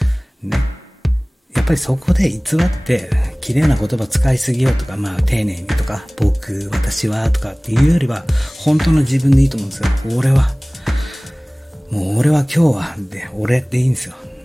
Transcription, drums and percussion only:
0.01 kick
0.53 kick, snare, clap
1.05 kick
1.56 kick, snare, clap
2.08 kick
2.21 closed hi-hat
2.47 closed hi-hat
2.60 kick, snare, clap
2.73 closed hi-hat
2.99 closed hi-hat
3.12 kick
3.24 closed hi-hat
3.50 closed hi-hat
3.63 kick, snare, clap
3.76 closed hi-hat
4.02 closed hi-hat
4.15 kick
4.28 closed hi-hat
4.54 closed hi-hat
4.67 kick, snare, clap
4.80 closed hi-hat
5.06 closed hi-hat
5.19 kick
5.31 closed hi-hat
5.57 closed hi-hat
5.70 kick, snare, clap
5.83 closed hi-hat
6.09 closed hi-hat
6.22 kick
6.35 closed hi-hat
6.61 closed hi-hat
6.74 kick, snare, clap
6.87 closed hi-hat
7.13 closed hi-hat
7.26 kick
7.38 closed hi-hat
7.64 closed hi-hat
7.77 kick, snare, clap
7.90 closed hi-hat
8.16 closed hi-hat
8.29 kick, crash, shaker
8.42 closed hi-hat, shaker
8.55 open hi-hat, shaker
8.68 closed hi-hat, shaker
8.81 kick, snare, clap, shaker
8.94 closed hi-hat, shaker
9.07 open hi-hat, shaker
9.20 closed hi-hat, shaker
9.33 kick, shaker
9.45 closed hi-hat, shaker
9.58 open hi-hat, shaker
9.71 closed hi-hat, shaker
9.84 kick, snare, clap, shaker
9.97 closed hi-hat, shaker
10.10 open hi-hat, shaker
10.23 closed hi-hat, shaker
10.36 kick, shaker
10.49 closed hi-hat, shaker
10.62 open hi-hat, shaker
10.75 closed hi-hat, shaker
10.88 kick, snare, clap, shaker
11.01 closed hi-hat, shaker
11.14 open hi-hat, shaker
11.26 closed hi-hat, shaker

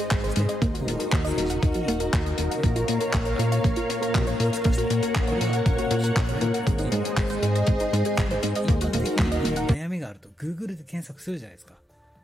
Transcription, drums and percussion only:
0.11 kick, clap, closed hi-hat
0.24 closed hi-hat
0.36 closed hi-hat
0.49 closed hi-hat
0.62 kick, closed hi-hat
0.75 closed hi-hat
0.88 closed hi-hat
1.00 closed hi-hat
1.12 kick, clap, closed hi-hat
1.25 closed hi-hat
1.38 closed hi-hat
1.50 closed hi-hat
1.63 kick, closed hi-hat
1.74 closed hi-hat
1.88 closed hi-hat
2.00 closed hi-hat
2.13 kick, clap, closed hi-hat
2.26 closed hi-hat
2.38 closed hi-hat
2.51 closed hi-hat
2.63 kick, closed hi-hat
2.76 closed hi-hat
2.88 closed hi-hat
3.01 closed hi-hat
3.13 kick, clap, closed hi-hat
3.25 closed hi-hat
3.39 closed hi-hat
3.52 closed hi-hat
3.64 kick, closed hi-hat
3.76 closed hi-hat
3.90 closed hi-hat
4.03 closed hi-hat
4.15 kick, clap, closed hi-hat
4.27 closed hi-hat
4.40 closed hi-hat
4.53 closed hi-hat
4.64 kick, closed hi-hat
4.78 closed hi-hat
4.90 closed hi-hat
5.03 closed hi-hat
5.15 kick, clap, closed hi-hat
5.27 closed hi-hat
5.41 closed hi-hat
5.53 closed hi-hat
5.66 kick, closed hi-hat
5.78 closed hi-hat
5.91 closed hi-hat
6.04 closed hi-hat
6.16 kick, clap, closed hi-hat
6.29 closed hi-hat
6.41 closed hi-hat
6.54 closed hi-hat
6.67 kick, closed hi-hat
6.78 closed hi-hat
6.92 closed hi-hat
7.05 closed hi-hat
7.17 kick, clap, closed hi-hat
7.30 closed hi-hat
7.43 closed hi-hat
7.55 closed hi-hat
7.67 kick, closed hi-hat
7.80 closed hi-hat
7.93 closed hi-hat
8.05 closed hi-hat
8.18 kick, clap, closed hi-hat
8.31 closed hi-hat
8.43 closed hi-hat
8.55 closed hi-hat
8.68 kick, closed hi-hat
8.81 closed hi-hat
8.93 closed hi-hat
9.05 closed hi-hat
9.19 kick, clap, closed hi-hat
9.32 closed hi-hat
9.45 closed hi-hat
9.56 closed hi-hat
9.69 kick, closed hi-hat

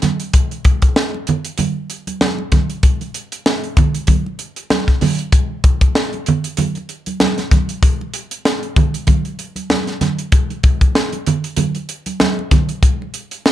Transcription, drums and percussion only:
0.02 snare, closed hi-hat, high conga, low conga
0.20 closed hi-hat
0.33 kick, closed hi-hat, muted conga
0.51 closed hi-hat
0.65 kick, closed hi-hat
0.82 kick, closed hi-hat
0.96 snare
1.14 muted conga
1.27 closed hi-hat, low conga
1.45 closed hi-hat
1.58 closed hi-hat, muted conga, high conga, low conga
1.90 closed hi-hat
2.07 closed hi-hat, high conga
2.21 snare, muted conga, high conga
2.38 muted conga
2.52 kick, snare, closed hi-hat, high conga, low conga
2.70 closed hi-hat
2.83 kick, closed hi-hat
3.01 closed hi-hat, muted conga
3.14 closed hi-hat
3.32 closed hi-hat
3.46 snare, muted conga
3.64 closed hi-hat
3.77 kick, closed hi-hat, low conga
3.94 closed hi-hat
4.07 kick, closed hi-hat, high conga, low conga
4.26 muted conga
4.39 closed hi-hat
4.56 closed hi-hat
4.70 snare, high conga
4.88 kick, snare, muted conga
5.01 snare, open hi-hat, high conga, low conga
5.19 closed hi-hat
5.32 kick, closed hi-hat
5.64 kick, closed hi-hat
5.81 kick, closed hi-hat
5.95 snare
6.13 closed hi-hat, muted conga
6.26 closed hi-hat, low conga
6.44 closed hi-hat
6.57 closed hi-hat, high conga, low conga
6.75 closed hi-hat, muted conga
6.89 closed hi-hat
7.06 closed hi-hat, high conga
7.20 snare, high conga
7.38 snare, closed hi-hat, muted conga
7.51 kick, snare, closed hi-hat, high conga, low conga
7.69 closed hi-hat
7.83 kick, closed hi-hat, muted conga
8.01 muted conga
8.14 closed hi-hat
8.31 closed hi-hat
8.45 snare
8.63 closed hi-hat
8.76 kick, closed hi-hat, low conga
8.94 closed hi-hat
9.07 kick, closed hi-hat, high conga, low conga
9.25 closed hi-hat
9.39 closed hi-hat
9.56 closed hi-hat, high conga
9.70 snare, muted conga, high conga
9.87 snare, closed hi-hat
10.01 snare, closed hi-hat, high conga, low conga
10.19 closed hi-hat
10.32 kick, closed hi-hat, muted conga
10.50 closed hi-hat, muted conga
10.63 kick, closed hi-hat
10.81 kick, closed hi-hat
10.95 snare, muted conga
11.12 closed hi-hat, muted conga
11.26 closed hi-hat, low conga
11.44 closed hi-hat
11.56 closed hi-hat, muted conga, high conga, low conga
11.75 closed hi-hat, muted conga
11.89 closed hi-hat
12.06 closed hi-hat, high conga
12.20 snare, muted conga, high conga
12.39 muted conga
12.51 kick, snare, closed hi-hat, high conga, low conga
12.69 closed hi-hat
12.83 kick, closed hi-hat
13.02 muted conga
13.14 closed hi-hat
13.31 closed hi-hat
13.46 snare, muted conga

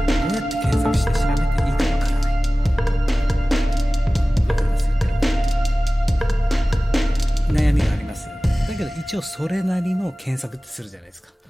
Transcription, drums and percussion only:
0.08 snare, closed hi-hat
0.30 closed hi-hat
0.34 closed hi-hat
0.37 closed hi-hat
0.51 closed hi-hat
0.64 kick
0.72 kick, open hi-hat
0.94 kick, closed hi-hat
1.07 cross-stick
1.15 cross-stick, closed hi-hat
1.37 closed hi-hat
1.58 kick, cross-stick, closed hi-hat
1.80 snare, closed hi-hat
2.01 closed hi-hat
2.05 closed hi-hat
2.08 closed hi-hat
2.23 closed hi-hat
2.44 open hi-hat
2.65 kick, closed hi-hat
2.78 cross-stick
2.87 cross-stick, closed hi-hat
3.08 snare, closed hi-hat
3.30 kick, cross-stick, closed hi-hat
3.51 snare, closed hi-hat
3.72 closed hi-hat
3.77 closed hi-hat
3.80 closed hi-hat
3.94 closed hi-hat
4.07 kick
4.15 kick, open hi-hat
4.37 kick, closed hi-hat
4.50 cross-stick
4.58 cross-stick, closed hi-hat
4.80 closed hi-hat
5.01 kick, cross-stick, closed hi-hat
5.23 snare, closed hi-hat
5.44 closed hi-hat
5.48 closed hi-hat
5.51 closed hi-hat
5.65 closed hi-hat
5.87 open hi-hat
6.08 kick, closed hi-hat
6.21 cross-stick
6.30 cross-stick, closed hi-hat
6.51 snare, closed hi-hat
6.73 kick, cross-stick, open hi-hat
6.94 snare, closed hi-hat
7.15 closed hi-hat
7.20 closed hi-hat
7.22 closed hi-hat
7.28 closed hi-hat
7.37 closed hi-hat
7.50 kick
7.58 kick, open hi-hat
7.80 kick, snare
8.44 kick, crash

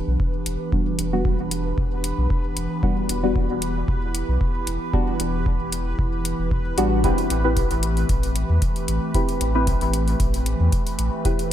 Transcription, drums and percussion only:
0.20 kick
0.46 closed hi-hat
0.72 kick
0.99 closed hi-hat
1.25 kick
1.51 closed hi-hat
1.78 kick
2.04 closed hi-hat
2.30 kick
2.57 closed hi-hat
2.83 kick
3.09 closed hi-hat
3.36 kick
3.62 closed hi-hat
3.88 kick
4.15 closed hi-hat
4.41 kick
4.67 closed hi-hat
4.94 kick
5.20 closed hi-hat
5.46 kick
5.72 closed hi-hat
5.99 kick
6.25 closed hi-hat
6.51 kick
6.78 closed hi-hat
7.04 kick, closed hi-hat
7.18 closed hi-hat
7.30 closed hi-hat
7.57 kick, closed hi-hat
7.71 closed hi-hat
7.83 closed hi-hat
7.97 closed hi-hat
8.09 kick, closed hi-hat
8.23 closed hi-hat
8.36 closed hi-hat
8.62 kick, closed hi-hat
8.76 closed hi-hat
8.88 closed hi-hat
9.14 kick, closed hi-hat
9.29 closed hi-hat
9.41 closed hi-hat
9.67 kick, closed hi-hat
9.81 closed hi-hat
9.94 closed hi-hat
10.08 closed hi-hat
10.20 kick, closed hi-hat
10.34 closed hi-hat
10.46 closed hi-hat
10.72 kick, closed hi-hat
10.87 closed hi-hat
10.99 closed hi-hat
11.25 kick, closed hi-hat
11.39 closed hi-hat

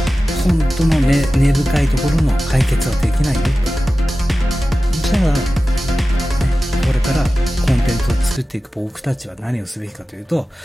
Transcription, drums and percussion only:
0.07 kick, snare, closed hi-hat, tambourine
0.18 closed hi-hat
0.28 cross-stick, open hi-hat, tambourine
0.39 closed hi-hat, tambourine
0.49 kick, closed hi-hat, tambourine
0.60 cross-stick, closed hi-hat
0.70 open hi-hat, tambourine
0.81 closed hi-hat, tambourine
0.92 kick, cross-stick, snare, closed hi-hat, tambourine
1.02 closed hi-hat
1.13 open hi-hat, tambourine
1.24 cross-stick, closed hi-hat, tambourine
1.34 kick, closed hi-hat, tambourine
1.45 open hi-hat
1.55 cross-stick, open hi-hat, tambourine
1.66 closed hi-hat, tambourine
1.76 kick, snare, closed hi-hat, tambourine
1.87 cross-stick, closed hi-hat
1.97 open hi-hat, tambourine
2.08 closed hi-hat, tambourine
2.18 kick, cross-stick, closed hi-hat, tambourine
2.29 closed hi-hat
2.39 open hi-hat, tambourine
2.50 cross-stick, closed hi-hat, tambourine
2.61 kick, snare, closed hi-hat, tambourine
2.71 closed hi-hat
2.82 cross-stick, open hi-hat, tambourine
2.92 closed hi-hat, tambourine
3.03 kick, closed hi-hat, tambourine
3.14 cross-stick, open hi-hat
3.24 open hi-hat, tambourine
3.35 closed hi-hat, tambourine
3.45 kick, cross-stick, snare, closed hi-hat, tambourine
3.56 closed hi-hat
3.66 open hi-hat, tambourine
3.77 cross-stick, closed hi-hat, tambourine
3.87 kick, closed hi-hat, tambourine
3.98 closed hi-hat
4.09 cross-stick, open hi-hat, tambourine
4.19 closed hi-hat, tambourine
4.30 kick, snare, closed hi-hat, tambourine
4.41 cross-stick, closed hi-hat
4.51 open hi-hat, tambourine
4.62 closed hi-hat, tambourine
4.72 kick, cross-stick, closed hi-hat, tambourine
4.83 open hi-hat, tambourine
4.93 open hi-hat, tambourine
5.04 cross-stick, closed hi-hat, tambourine
5.14 kick, snare, closed hi-hat, tambourine
5.25 closed hi-hat
5.35 cross-stick, open hi-hat, tambourine
5.46 closed hi-hat, tambourine
5.56 kick, closed hi-hat, tambourine
5.67 cross-stick, closed hi-hat, tambourine
5.77 open hi-hat, tambourine
5.88 closed hi-hat, tambourine
5.99 kick, cross-stick, snare, closed hi-hat
6.09 closed hi-hat
6.20 open hi-hat, tambourine
6.30 cross-stick, closed hi-hat, tambourine
6.41 kick, cross-stick, closed hi-hat, ride, tambourine
6.52 open hi-hat
6.62 open hi-hat, tambourine
6.73 cross-stick, closed hi-hat, tambourine
6.83 kick, snare, closed hi-hat, ride, tambourine
6.94 closed hi-hat
7.04 cross-stick, open hi-hat, tambourine
7.15 closed hi-hat, tambourine
7.25 kick, closed hi-hat, ride, tambourine
7.36 cross-stick, closed hi-hat
7.47 open hi-hat, tambourine
7.57 closed hi-hat, tambourine
7.68 kick, cross-stick, snare, closed hi-hat, ride
7.78 closed hi-hat
7.89 open hi-hat, tambourine
8.00 cross-stick, closed hi-hat, tambourine
8.10 kick, closed hi-hat, ride, tambourine
8.21 open hi-hat
8.31 cross-stick, open hi-hat, tambourine

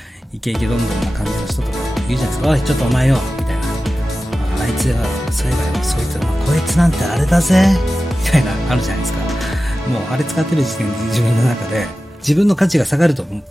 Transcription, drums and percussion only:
0.55 kick, closed hi-hat, tambourine
0.67 closed hi-hat
0.79 open hi-hat, tambourine
0.91 closed hi-hat, tambourine
1.02 kick, snare, closed hi-hat
1.14 closed hi-hat
1.26 open hi-hat, tambourine
1.38 closed hi-hat, tambourine
1.50 kick, closed hi-hat, tambourine
1.61 closed hi-hat
1.73 open hi-hat, tambourine
1.85 closed hi-hat, tambourine
1.97 kick, snare, closed hi-hat, tambourine
2.09 closed hi-hat
2.20 open hi-hat, tambourine
2.32 closed hi-hat, tambourine
2.44 kick, closed hi-hat, tambourine
2.56 closed hi-hat
2.68 open hi-hat, tambourine
2.80 closed hi-hat, tambourine
2.91 kick, snare, closed hi-hat, tambourine
3.03 open hi-hat
3.15 open hi-hat, tambourine
3.27 closed hi-hat, tambourine
3.39 kick, closed hi-hat, tambourine
3.51 closed hi-hat
3.62 open hi-hat, tambourine
3.74 closed hi-hat, tambourine
3.86 kick, snare, closed hi-hat, tambourine
3.98 closed hi-hat
4.09 open hi-hat, tambourine
4.21 closed hi-hat, tambourine
4.33 kick, closed hi-hat, tambourine
4.45 closed hi-hat
4.57 open hi-hat, tambourine
4.69 closed hi-hat, tambourine
4.80 kick, snare, closed hi-hat, tambourine
4.92 closed hi-hat
5.04 open hi-hat, tambourine
5.16 closed hi-hat, tambourine
5.28 kick, closed hi-hat, tambourine
5.39 closed hi-hat
5.51 open hi-hat, tambourine
5.63 closed hi-hat, tambourine
5.75 kick, snare, closed hi-hat, tambourine
5.87 closed hi-hat
5.98 open hi-hat, tambourine
6.10 closed hi-hat, tambourine
6.22 kick, closed hi-hat, tambourine
6.34 closed hi-hat
6.46 open hi-hat, tambourine
6.58 closed hi-hat, tambourine
6.69 kick, snare, closed hi-hat, tambourine
6.81 open hi-hat
6.93 open hi-hat, tambourine
7.05 closed hi-hat, tambourine
7.16 kick, closed hi-hat, tambourine
7.28 closed hi-hat
7.40 open hi-hat, tambourine
7.52 closed hi-hat, tambourine
7.64 kick, snare, closed hi-hat, tambourine
7.76 closed hi-hat
7.87 open hi-hat, tambourine
7.99 closed hi-hat, tambourine
8.11 kick, crash
9.29 snare
9.41 snare
9.53 kick

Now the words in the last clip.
イケイケどんどんな感じの人とかは言うじゃないですか。おい、ちょっとお前よ、みたいな。あいつよ、そういえばよ、そいつ、お前、こいつなんてあれだぜ、みたいな、あるじゃないですか。もう、あれ使ってる時点で自分の中で、自分の価値が下がると